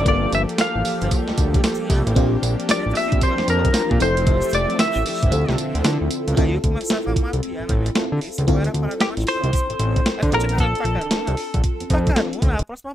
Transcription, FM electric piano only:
X:1
M:4/4
L:1/8
Q:"Swing 16ths" 1/4=114
K:Dm
V:1 name="FM electric piano"
[B,DFA]8 | [CDFG]6- [CDFG] [CEGA]- | [CEGA]4 [CEFA]4 | [CEFA]6 [CEFA]2 |
[CEFA]6- [CEFA] [CDFA]- | [CDFA]6 [CDFA]2 |]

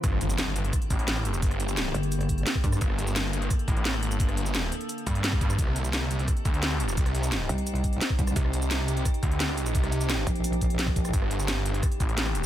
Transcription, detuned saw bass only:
X:1
M:4/4
L:1/8
Q:1/4=173
K:Gm
V:1 name="Detuned saw bass" clef=bass
G,,,3 G,,, z A,,,3 | G,,,3 z4 z | G,,,3 G,,, z A,,,3 | G,,,3 z2 G,,3 |
C,,3 C,, z D,,3 | C,,3 z4 z | C,,3 C,, z D,,3 | C,,3 z4 z |
G,,,3 G,,, z A,,,3 |]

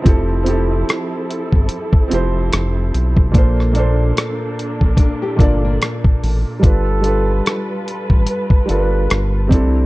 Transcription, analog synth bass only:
X:1
M:4/4
L:1/16
Q:"Swing 16ths" 1/4=73
K:Gmix
V:1 name="Analog synth bass" clef=bass
F,,,4 z3 G,,, z2 F,,,2 F,,,2 B,,,2 | _B,,,4 z3 B,,, z2 G,,,2 z2 A,,, z | G,,,4 z3 A,,, z2 G,,,2 G,,,2 C,,2 |]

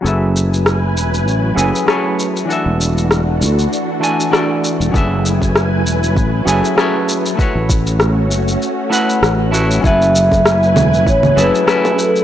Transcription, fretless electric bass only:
X:1
M:4/4
L:1/16
Q:"Swing 16ths" 1/4=98
K:F#m
V:1 name="Fretless electric bass" clef=bass
F,,,6 E,,,2 A,,,2 F,,, z4 z | z E,,,4- E,,, D,,2 z6 z E,,, | F,,,6 E,,,2 A,,,2 F,,, z4 z | z A,,,4- A,,, F,,,2 z4 A,,,4 |
F,,,6 E,,,2 A,,,2 F,,, z4 z |]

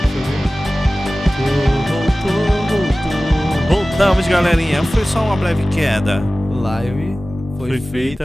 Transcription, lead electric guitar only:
X:1
M:4/4
L:1/8
Q:1/4=147
K:G
V:1 name="Lead electric guitar"
z2 g d g d g d | g d g d g d g d | g d e4 z2 | z8 |
z8 |]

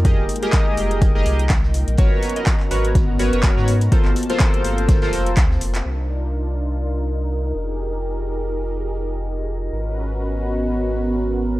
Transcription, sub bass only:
X:1
M:4/4
L:1/16
Q:"Swing 16ths" 1/4=124
K:Cm
V:1 name="Sub bass" clef=bass
F,, F,,, z4 F,,,4 C,,4- C,, B,,, | A,,, z4 z A,,,4 A,,, _G,,,2 A,,3 | z G,,, z4 G,,,4 F,,,2 D,,2 F,,,2 | C,,12- C,,2 F,,,2- |
F,,,16 | A,,,16 |]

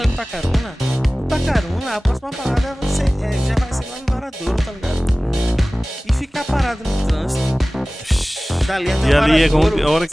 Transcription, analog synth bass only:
X:1
M:4/4
L:1/16
Q:"Swing 16ths" 1/4=119
K:Fmix
V:1 name="Analog synth bass" clef=bass
F,,, z2 F,,, z2 C,,3 F,,,3 z F,,, z2 | C,, z2 C,, z2 G,,,3 C,,3 z C,, z2 | B,,, z2 B,,, z2 F,,,3 B,,,3 z B,,, z2 | C,, z2 C,, z2 G,,,3 C,,3 z C,, z2 |
F,,, z2 F,,, z2 C,,3 F,,,3 z F,,, z2 |]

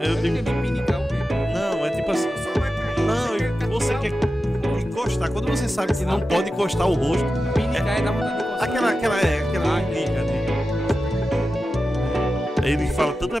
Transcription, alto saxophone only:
X:1
M:4/4
L:1/16
Q:1/4=72
K:A
V:1 name="Alto saxophone"
A G B2 c d e4 d6 | B A G6 z8 | A G B2 c d2 f4 d3 c2- | c3 B A2 z c d6 z2 |]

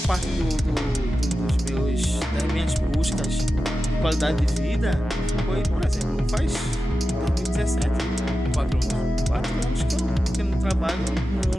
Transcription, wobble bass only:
X:1
M:4/4
L:1/8
Q:"Swing 16ths" 1/4=166
K:Ebphr
V:1 name="Wobble bass" clef=bass
E,,,6 B,,,2- | B,,,4 D,,3 E,,, | E,,,6 B,,,2- | B,,,4 E,,,4 |
=E,,,6 =B,,,2- | =B,,,4 B,,,3 =E,,, | =E,,,6 =B,,,2- | =B,,,4 B,,,3 =E,,, |]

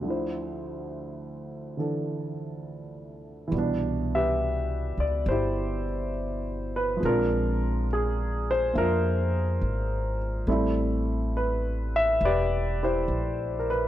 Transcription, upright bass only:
X:1
M:4/4
L:1/8
Q:"Swing" 1/4=69
K:C
V:1 name="Upright bass" clef=bass
z8 | C,,3 _D,, G,,,4 | _B,,,4 F,,2 _A,,,2 | A,,,4 E,,,2 _B,,,2 |]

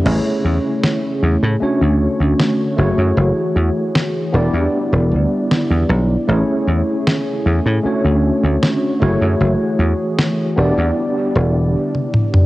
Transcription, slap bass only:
X:1
M:4/4
L:1/16
Q:1/4=77
K:A
V:1 name="Slap bass" clef=bass
A,,, z E,, z3 E,, A,, z D,, z D,, z2 F,,, F,, | F,,, z E,, z3 E,,, E,, z E,,, D,, z2 E,, B,,, z | A,,, z E,, z3 E,, A,, z D,, z D,, z2 F,,, F,, | F,,, z E,, z3 E,,, E,, z2 E,,,2 z4 |]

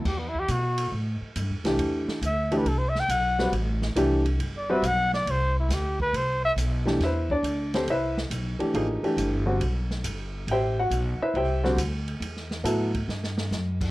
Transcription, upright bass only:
X:1
M:4/4
L:1/8
Q:"Swing" 1/4=138
K:Ador
V:1 name="Upright bass" clef=bass
E,,2 B,,2 A,, z (3G,, E,, C,, | E,, z D,,2 C,,2 B,,,2 | A,,,2 C,,2 G,,,2 B,,,2 | C,,2 D,,2 C,,2 B,,,2 |
E,,2 D,,2 C,,2 B,,, z | A,,, z G,,,2 B,,,2 G,,,2 | A,,,2 B,,, z C,,2 D,,2 | E,,2 A,,2 G,,2 F,,2 |]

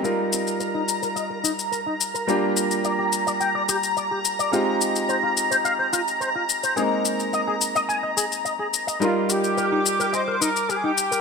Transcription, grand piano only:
X:1
M:4/4
L:1/8
Q:1/4=107
K:Eb
V:1 name="Grand piano"
[G,EFB]8 | [G,B,DFG]8 | [A,CEFG]8 | [A,B,CE]8 |
[G,EFB]8 |]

